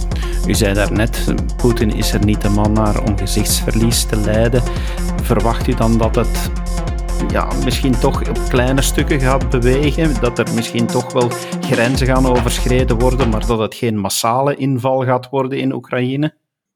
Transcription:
Already playing: F3 F4
0.01 F1, closed hi-hat
0.11 E3, kick, closed hi-hat
0.22 F4, closed hi-hat
0.33 F1, open hi-hat
0.44 F1 F3, closed hi-hat
0.54 F3, kick, closed hi-hat
0.65 F3, closed hi-hat
0.75 F1, open hi-hat
0.86 F1 E3, closed hi-hat
0.96 F4, kick, closed hi-hat
1.07 closed hi-hat
1.17 F1 F3, open hi-hat
1.28 F1 F3, closed hi-hat
1.38 F3, kick, closed hi-hat
1.49 closed hi-hat
1.59 F1 E3, open hi-hat
1.70 F1 F4, closed hi-hat
1.80 kick, closed hi-hat
1.91 F3, closed hi-hat
2.01 F1 F3, open hi-hat
2.12 F1 F3, closed hi-hat
2.23 kick, closed hi-hat
2.34 E3, closed hi-hat
2.44 F1 F4, open hi-hat
2.55 F1, closed hi-hat
2.65 F3, kick, closed hi-hat
2.76 F3, closed hi-hat
2.86 F1 F3, open hi-hat
2.97 F1, closed hi-hat
3.07 E3, kick, closed hi-hat
3.18 F4, closed hi-hat
3.28 F1, open hi-hat
3.39 F1 F3, closed hi-hat
3.49 F3, kick, closed hi-hat
3.60 F3, closed hi-hat
3.70 F1, open hi-hat
3.82 F1 E3, closed hi-hat
3.92 F4, kick, closed hi-hat
4.03 closed hi-hat
4.13 F1 F3, open hi-hat
4.24 F1 F3, closed hi-hat
4.34 F3, kick, closed hi-hat
4.45 closed hi-hat
4.55 F1 E3, open hi-hat
4.66 F1 F4, closed hi-hat
4.76 kick, closed hi-hat
4.87 F3, closed hi-hat
4.97 F1 F3, open hi-hat
5.08 F1 F3, closed hi-hat
5.19 kick, closed hi-hat
5.29 E3, closed hi-hat
5.40 F1 F4, open hi-hat
5.51 F1, closed hi-hat
5.61 F3, kick, closed hi-hat
5.72 F3, closed hi-hat
5.82 F1 F3, open hi-hat
5.93 F1, closed hi-hat
6.03 E3, kick, closed hi-hat
6.14 F4, closed hi-hat
6.24 F1, open hi-hat
6.35 F1 F3, closed hi-hat
6.45 F3, kick, closed hi-hat
6.56 F3, closed hi-hat
6.66 F1, open hi-hat
6.77 F1 E3, closed hi-hat
6.87 F4, kick, closed hi-hat
6.98 closed hi-hat
7.09 F1 F3, open hi-hat
7.20 F1 F3, closed hi-hat
7.30 F3, kick, closed hi-hat
7.41 closed hi-hat
7.51 F1 E3, open hi-hat
7.62 F1 F4, closed hi-hat
7.72 kick, closed hi-hat
7.83 F3, closed hi-hat
7.93 F1 F3, open hi-hat
8.04 F1 F3, closed hi-hat
8.14 kick, closed hi-hat
8.25 E3, closed hi-hat
8.35 F1 F4, open hi-hat
8.46 F1, closed hi-hat
8.56 F3, kick, closed hi-hat
8.67 F3, closed hi-hat
8.78 F1 F3, open hi-hat
8.89 F1, closed hi-hat
8.99 E3, kick, closed hi-hat
9.10 F4, closed hi-hat
9.20 F1, open hi-hat
9.31 F1 F3, closed hi-hat
9.41 F3, kick, closed hi-hat
9.52 F3, closed hi-hat
9.62 F1, open hi-hat
9.73 F1 E3, closed hi-hat
9.83 F4, kick, closed hi-hat
9.94 closed hi-hat
10.04 F1 F3, open hi-hat
10.15 F1 F3, closed hi-hat
10.25 F3, closed hi-hat
10.36 closed hi-hat
10.47 E3, open hi-hat
10.58 F4, closed hi-hat
10.68 closed hi-hat
10.79 F3, closed hi-hat
10.89 F3, open hi-hat
11.00 F3, closed hi-hat
11.10 closed hi-hat
11.21 E3, closed hi-hat
11.31 F4, open hi-hat
11.42 closed hi-hat
11.52 F3, closed hi-hat
11.63 F3, snare, closed hi-hat
11.73 F3, snare, open hi-hat
11.84 snare, closed hi-hat
11.95 F3 F4, kick, closed hi-hat
12.06 closed hi-hat
12.16 F1 E3, open hi-hat
12.27 F1 F4, closed hi-hat
12.37 kick, clap, closed hi-hat
12.48 F3, closed hi-hat
12.58 F1 F3, open hi-hat
12.69 F1 F3, closed hi-hat
12.79 kick, closed hi-hat
12.90 E3, closed hi-hat
13.00 F1 F4, open hi-hat
13.11 F1, closed hi-hat
13.21 F3, kick, clap, closed hi-hat
13.32 F3, closed hi-hat
13.42 F1 F3, open hi-hat

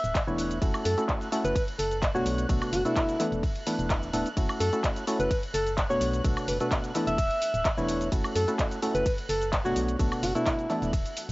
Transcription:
Already playing: E5 F#6
0.04 D1, closed hi-hat, cabasa
0.15 kick, clap, closed hi-hat, ride, cabasa
0.27 E1 E3 A3 B3 D4 E4 C#5, cabasa
0.39 open hi-hat, cabasa
0.51 closed hi-hat, cabasa
0.62 F#1 A3 C#4 E4 F#4 A4, kick, closed hi-hat, ride, cabasa
0.74 cabasa, high woodblock
0.85 F#2 A4, open hi-hat, cabasa
0.98 A3 C#4 E4 F#4 A4, closed hi-hat, cabasa
1.09 kick, clap, closed hi-hat, ride, cabasa
1.21 closed hi-hat, cabasa
1.32 A3 C#4 E4 F#4 A4, open hi-hat, cabasa
1.45 F#1 B4, closed hi-hat, cabasa
1.56 kick, closed hi-hat, ride, cabasa
1.68 closed hi-hat
1.79 F#1 A4, open hi-hat, cabasa
1.92 closed hi-hat, cabasa
2.02 kick, clap, closed hi-hat, ride, cabasa
2.15 B2 A3 B3 D4 F#4 C#5, cabasa
2.26 B1, open hi-hat, cabasa
2.38 closed hi-hat, cabasa
2.49 B1 B2 A3 B3 D4 F#4 A4, kick, closed hi-hat, ride, cabasa
2.62 cabasa, high woodblock
2.73 F#1 F#4, open hi-hat, cabasa
2.85 B2 A3 B3 D4 E4 F#4 A4, closed hi-hat, cabasa
2.96 kick, clap, closed hi-hat, ride, cabasa
3.09 closed hi-hat, cabasa
3.20 E3 A3 B3 D4 E4 A4, clap, open hi-hat, cabasa
3.32 E1, closed hi-hat, cabasa
3.43 kick, closed hi-hat, ride, cabasa
3.56 closed hi-hat
3.67 E3 A3 B3 D4 E4 A4, open hi-hat, cabasa
3.79 E1, closed hi-hat, cabasa
3.90 kick, clap, closed hi-hat, ride, cabasa
4.03 cabasa
4.13 D1 A3 B3 D4 E4 A4, open hi-hat, cabasa
4.26 closed hi-hat, cabasa
4.37 F#1 A3 C#4 E4 F#4 A4, kick, closed hi-hat, ride, cabasa
4.49 cabasa, high woodblock
4.60 F#2 A4, open hi-hat, cabasa
4.73 A3 C#4 E4 F#4 A4, closed hi-hat, cabasa
4.84 kick, clap, closed hi-hat, ride, cabasa
4.96 closed hi-hat, cabasa
5.07 A3 C#4 E4 F#4 A4, open hi-hat, cabasa
5.20 F#1 B4, closed hi-hat, cabasa
5.31 kick, closed hi-hat, ride, cabasa
5.43 closed hi-hat
5.54 F#1 A4, open hi-hat, cabasa
5.67 closed hi-hat, cabasa
5.78 kick, clap, closed hi-hat, ride, cabasa
5.90 B2 A3 B3 D4 F#4 C#5, cabasa
6.01 B1, open hi-hat, cabasa
6.13 closed hi-hat, cabasa
6.24 B1 B2 A3 B3 D4 F#4 A4, kick, closed hi-hat, ride, cabasa
6.37 cabasa, high woodblock
6.48 F#1 B4, open hi-hat, cabasa
6.60 B2 A3 B3 D4 F#4 A4 B4, closed hi-hat, cabasa
6.71 kick, clap, closed hi-hat, ride, cabasa
6.84 closed hi-hat, cabasa
6.95 E3 A3 B3 D4 E4 A4, clap, open hi-hat, cabasa
7.07 E1 E5, closed hi-hat, cabasa
7.18 D1, kick, closed hi-hat, ride, cabasa
7.31 closed hi-hat
7.42 open hi-hat, cabasa
7.54 D1, closed hi-hat, cabasa
7.65 kick, clap, closed hi-hat, ride, cabasa
7.77 E1 E3 A3 B3 D4 E4 C#5, cabasa
7.89 open hi-hat, cabasa
8.01 closed hi-hat, cabasa
8.12 F#1 A3 C#4 E4 F#4 A4, kick, closed hi-hat, ride, cabasa
8.24 cabasa, high woodblock
8.35 F#2 A4, open hi-hat, cabasa
8.48 A3 C#4 E4 F#4 A4, closed hi-hat, cabasa
8.59 kick, clap, closed hi-hat, ride, cabasa
8.71 closed hi-hat, cabasa
8.82 A3 C#4 E4 F#4 A4, open hi-hat, cabasa
8.95 F#1 B4, closed hi-hat, cabasa
9.06 kick, closed hi-hat, ride, cabasa
9.18 closed hi-hat
9.29 F#1 A4, open hi-hat, cabasa
9.42 closed hi-hat, cabasa
9.53 kick, clap, closed hi-hat, ride, cabasa
9.65 B2 A3 B3 D4 F#4 C#5, cabasa
9.76 B1, open hi-hat, cabasa
9.88 closed hi-hat, cabasa
9.99 B1 B2 A3 B3 D4 F#4 A4, kick, closed hi-hat, ride, cabasa
10.12 cabasa, high woodblock
10.23 F#1 F#4, open hi-hat, cabasa
10.35 B2 A3 B3 D4 E4 F#4 A4, closed hi-hat, cabasa
10.46 kick, clap, closed hi-hat, ride, cabasa
10.59 closed hi-hat, cabasa
10.70 E3 A3 B3 D4 E4 A4, clap, open hi-hat, cabasa
10.82 E1, closed hi-hat, cabasa
10.93 D1, kick, closed hi-hat, ride, cabasa
11.06 closed hi-hat, cabasa
11.17 open hi-hat, cabasa

